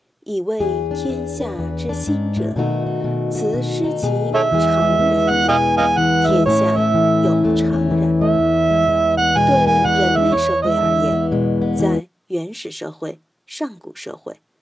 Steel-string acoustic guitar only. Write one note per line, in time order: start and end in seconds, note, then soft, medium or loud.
0.60 1.08 E2 medium
0.60 1.39 G#4 medium
0.91 1.88 D4 soft
1.09 1.57 E2 medium
1.41 2.59 B4 soft
1.59 2.07 E2 medium
1.89 2.54 D4 medium
2.07 2.37 G#2 medium
2.37 2.55 A2 medium
2.56 3.03 B2 medium
2.56 4.49 D#3 medium
2.56 4.49 A3 medium
2.56 2.85 D#4 medium
2.56 3.34 F#4 medium
2.86 3.83 D#4 medium
3.04 3.53 B2 medium
3.35 4.02 F#4 medium
3.54 4.02 B2 medium
3.84 4.32 D#4 medium
4.03 4.49 B2 medium
4.03 4.49 G#4 medium
4.34 4.49 D#4 soft
4.51 6.45 E2 medium
4.51 4.99 E3 medium
4.51 4.80 G#3 medium
4.51 5.29 B3 medium
4.51 6.44 G#4 medium
4.81 5.48 G#3 medium
4.99 5.97 E3 medium
5.31 5.78 B3 medium
5.49 5.97 B2 medium
5.49 6.27 G#3 medium
5.80 6.46 B3 medium
5.97 6.47 E3 medium
6.29 6.44 G#3 medium
6.46 7.42 A2 medium
6.46 6.94 E3 medium
6.46 6.76 A3 medium
6.46 7.24 C#4 medium
6.46 10.35 E4 medium
6.78 7.43 A3 soft
6.94 7.90 E3 medium
7.25 7.72 C#4 medium
7.44 8.38 E2 medium
7.44 8.20 A3 medium
7.73 8.37 C#4 medium
7.91 8.88 E3 medium
8.21 8.37 A3 medium
8.39 10.33 E2 medium
8.70 9.36 G#3 medium
8.88 9.84 E3 medium
9.19 9.67 B3 medium
9.36 9.84 B2 medium
9.36 10.15 G#3 medium
9.67 11.12 B3 medium
9.85 10.31 E3 medium
10.17 10.32 G#3 medium
10.35 12.02 E2 medium
10.64 11.31 G#3 soft
10.83 11.78 E3 medium
11.13 11.61 B3 medium
11.31 11.79 B2 medium
11.31 12.02 G#3 medium
11.62 12.02 B3 medium
11.79 12.02 E3 medium